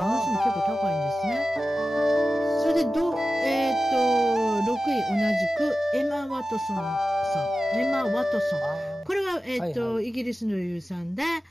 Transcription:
0.00 0.33 G3 soft
0.00 0.42 A5 medium
0.34 2.73 G3 soft
0.40 1.21 G5 medium
1.20 1.60 E5 medium
1.56 3.93 D3 soft
1.56 2.75 D5 medium
1.76 3.34 A3 soft
1.96 3.54 D4 soft
2.16 3.74 E4 soft
2.35 3.94 A4 soft
3.12 5.54 E3 medium
3.12 3.57 E5 medium
3.56 4.38 G5 loud
4.36 4.77 A5 medium
4.76 5.19 G5 medium
5.17 5.58 E5 medium
5.57 6.17 D5 medium
6.30 6.41 B5 medium
6.39 6.81 A5 medium
6.76 9.03 G3 soft
6.76 7.63 G5 medium
7.61 8.01 E5 medium
8.03 9.03 D5 medium

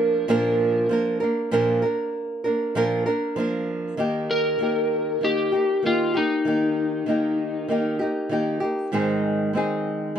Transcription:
0.00 0.28 F3 medium
0.00 0.29 A#3 medium
0.00 0.30 D4 medium
0.00 0.30 A#4 medium
0.00 0.87 A#4 medium
0.28 0.90 A#2 medium
0.28 0.89 F3 medium
0.28 0.90 A#3 medium
0.28 0.91 D4 medium
0.28 0.92 A#4 medium
0.89 1.20 F3 medium
0.89 1.21 A#3 medium
0.89 1.21 D4 medium
0.89 1.19 A#4 medium
1.20 1.52 A#3 soft
1.20 1.52 D4 medium
1.20 1.51 A#4 medium
1.51 1.82 A#2 medium
1.51 1.83 F3 medium
1.51 1.83 A#3 medium
1.51 1.83 D4 medium
1.51 1.81 A#4 medium
1.82 2.47 A#3 soft
1.82 2.45 D4 soft
1.82 2.44 A#4 medium
2.44 2.75 A#3 soft
2.44 2.75 D4 soft
2.44 2.75 A#4 soft
2.75 3.06 A#2 medium
2.75 3.06 F3 medium
2.75 3.06 A#3 medium
2.75 3.06 D4 medium
2.75 3.05 A#4 medium
3.06 3.36 A#3 soft
3.06 3.37 D4 medium
3.06 3.37 A#4 medium
3.36 3.97 F3 medium
3.36 3.98 A#3 medium
3.36 3.98 D4 medium
3.36 3.99 A#4 medium
3.97 4.58 D#3 medium
3.97 4.59 A#3 medium
3.97 4.61 D#4 medium
3.97 4.61 G4 medium
4.31 5.25 A#4 medium
4.59 5.20 D#3 soft
4.59 5.21 A#3 medium
4.59 5.23 D#4 medium
4.59 5.23 G4 soft
5.21 5.52 D#3 soft
5.21 5.53 A#3 soft
5.21 5.53 D#4 medium
5.21 5.86 G4 medium
5.21 5.51 G4 medium
5.52 5.83 A#3 soft
5.52 5.84 D#4 soft
5.52 5.83 G4 soft
5.83 6.14 D#3 soft
5.83 6.15 A#3 soft
5.83 6.15 D#4 medium
5.83 6.17 F4 medium
5.83 6.13 G4 soft
6.14 6.45 A#3 soft
6.14 6.46 D#4 soft
6.14 7.97 D#4 medium
6.14 6.45 G4 soft
6.45 7.06 D#3 medium
6.45 7.07 A#3 soft
6.45 7.08 D#4 medium
6.45 7.08 G4 medium
7.06 7.68 D#3 medium
7.06 7.69 A#3 medium
7.06 7.71 D#4 medium
7.06 7.70 G4 medium
7.68 8.00 D#3 medium
7.68 8.00 A#3 medium
7.68 8.00 D#4 medium
7.68 7.98 G4 medium
7.99 8.30 A#3 soft
7.99 8.30 D#4 soft
7.99 8.30 G4 medium
8.29 8.61 D#3 medium
8.29 8.62 A#3 medium
8.29 8.61 D#4 medium
8.29 8.59 G4 medium
8.60 8.93 A#3 soft
8.60 8.93 D#4 soft
8.60 8.92 G4 soft
8.92 9.54 G#2 medium
8.92 10.18 D#3 medium
8.92 9.53 G#3 medium
8.92 9.54 C4 medium
8.92 9.55 D#4 medium
8.92 9.57 G#4 medium
9.53 10.15 G#3 medium
9.53 10.17 C4 medium
9.53 10.18 D#4 medium
9.53 10.18 G#4 medium

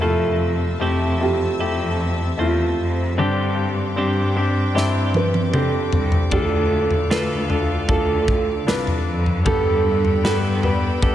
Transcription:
0.00 0.77 F2 medium
0.00 1.17 C3 medium
0.00 0.77 A3 medium
0.00 6.29 C4 medium
0.00 0.81 E4 medium
0.00 0.77 E4 medium
0.00 0.77 F4 medium
0.00 0.81 A4 medium
0.00 1.22 A4 medium
0.00 3.15 E5 medium
0.00 3.15 A5 medium
0.00 3.15 E6 medium
0.80 1.56 F2 medium
0.80 1.18 A3 medium
0.80 2.39 C4 medium
0.80 1.18 E4 soft
0.80 1.21 E4 medium
0.80 1.19 G4 medium
0.80 1.59 A4 medium
1.20 1.58 A3 medium
1.20 1.58 E4 medium
1.20 1.58 F4 medium
1.20 2.44 G4 medium
1.60 2.35 F2 medium
1.60 2.35 A3 medium
1.60 2.35 E4 medium
1.60 2.35 G4 medium
1.60 3.19 A4 medium
2.38 2.76 E2 medium
2.38 3.14 A3 medium
2.38 3.97 C4 soft
2.38 3.14 F4 medium
2.38 3.19 F4 medium
2.38 3.14 E5 soft
2.79 3.19 F2 medium
3.18 6.32 G2 medium
3.18 4.33 G2 medium
3.18 3.94 G2 medium
3.18 4.33 D3 medium
3.18 3.93 C4 medium
3.18 3.94 D4 medium
3.18 4.73 D4 medium
3.18 3.97 G4 medium
3.18 3.94 G4 medium
3.18 9.43 D5 medium
3.18 6.29 G5 medium
3.18 9.43 D6 medium
3.96 4.71 G2 medium
3.96 4.34 C4 medium
3.96 5.52 C4 soft
3.96 4.34 D4 medium
3.96 4.36 D4 medium
3.96 4.35 G4 medium
3.96 4.74 G4 medium
4.36 4.73 C4 medium
4.36 4.74 D4 medium
4.36 7.11 D4 medium
4.36 4.74 G4 medium
4.75 5.54 G2 medium
4.75 5.50 C4 medium
4.75 5.50 D4 medium
4.75 5.50 E4 medium
4.75 6.32 G4 medium
4.75 snare soft
5.14 5.54 B4 medium
5.14 high tom medium
5.34 high tom medium
5.53 5.90 F2 medium
5.53 6.40 C4 soft
5.53 6.28 C4 medium
5.53 6.29 D4 medium
5.53 6.29 G4 medium
5.53 6.32 A4 medium
5.53 mid tom medium
5.93 6.30 C2 medium
5.93 floor tom medium
6.12 floor tom medium
6.31 7.06 D2 medium
6.31 7.46 A2 medium
6.31 9.82 D3 medium
6.31 7.07 D4 medium
6.31 7.07 F4 medium
6.31 11.15 A4 medium
6.31 7.11 A4 medium
6.31 7.07 A4 medium
6.31 7.12 A4 medium
6.31 9.42 F5 medium
6.31 kick medium
6.31 floor tom medium
6.91 floor tom soft
7.10 7.85 D2 medium
7.10 7.48 D4 medium
7.10 8.68 D4 medium
7.10 7.48 F4 medium
7.10 7.48 A4 medium
7.10 7.88 A4 medium
7.10 7.91 B4 medium
7.10 snare loud
7.49 7.87 D4 medium
7.49 9.54 F4 soft
7.49 7.87 F4 medium
7.49 7.88 A4 medium
7.49 floor tom soft
7.88 8.64 D2 medium
7.88 8.63 D4 medium
7.88 8.64 F4 medium
7.88 9.46 A4 medium
7.88 8.64 A4 medium
7.88 8.69 A4 medium
7.88 kick medium
7.88 floor tom medium
8.28 kick medium
8.67 9.05 C2 medium
8.67 9.42 D4 medium
8.67 10.24 D4 medium
8.67 9.42 F4 medium
8.67 9.42 B4 medium
8.67 9.43 B4 medium
8.67 snare loud
8.87 floor tom medium
9.08 9.47 F2 medium
9.26 floor tom medium
9.45 10.20 G2 medium
9.45 10.59 G2 medium
9.45 11.15 G2 medium
9.45 10.60 D3 medium
9.45 10.20 B3 medium
9.45 10.20 G4 medium
9.45 10.21 A4 loud
9.45 10.25 A4 medium
9.45 10.21 A4 medium
9.45 11.15 D5 medium
9.45 11.15 G5 medium
9.45 11.15 B5 medium
9.45 kick loud
9.45 floor tom loud
10.05 floor tom soft
10.24 10.99 G2 medium
10.24 10.61 B3 medium
10.24 11.15 B3 medium
10.24 10.64 D4 medium
10.24 10.61 G4 medium
10.24 11.03 A4 medium
10.24 10.36 A4 medium
10.24 10.62 B4 medium
10.24 snare loud
10.62 11.00 B3 medium
10.62 11.15 D4 medium
10.62 11.01 G4 medium
10.62 11.01 B4 medium
10.62 11.15 B4 medium
10.62 floor tom medium
11.02 11.15 G2 medium
11.02 11.15 B3 medium
11.02 11.15 G4 medium
11.02 11.15 A4 medium
11.02 kick medium
11.02 floor tom medium

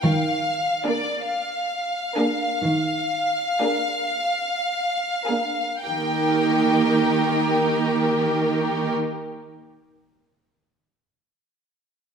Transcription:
0.04 1.04 D#3 soft
0.04 0.85 F5 soft
0.85 1.16 A#3 soft
0.85 1.16 D4 soft
0.85 1.17 G#4 soft
0.85 1.17 A#4 soft
0.85 1.28 D5 soft
1.27 5.81 F5 medium
2.16 2.51 A#3 soft
2.16 2.50 D4 soft
2.16 2.51 G#4 soft
2.16 2.51 A#4 soft
2.62 3.84 D#3 soft
3.60 3.99 A#3 soft
3.60 3.99 D4 soft
3.60 4.00 G#4 soft
3.60 4.00 A#4 soft
5.27 5.72 A#3 soft
5.27 5.72 D4 soft
5.27 5.71 G#4 soft
5.27 5.71 A#4 soft
5.85 8.93 D#3 soft
5.85 8.93 A#3 soft
5.85 8.93 D#4 soft
5.85 8.93 G4 soft
5.85 8.93 A#4 soft
5.85 8.92 G5 soft

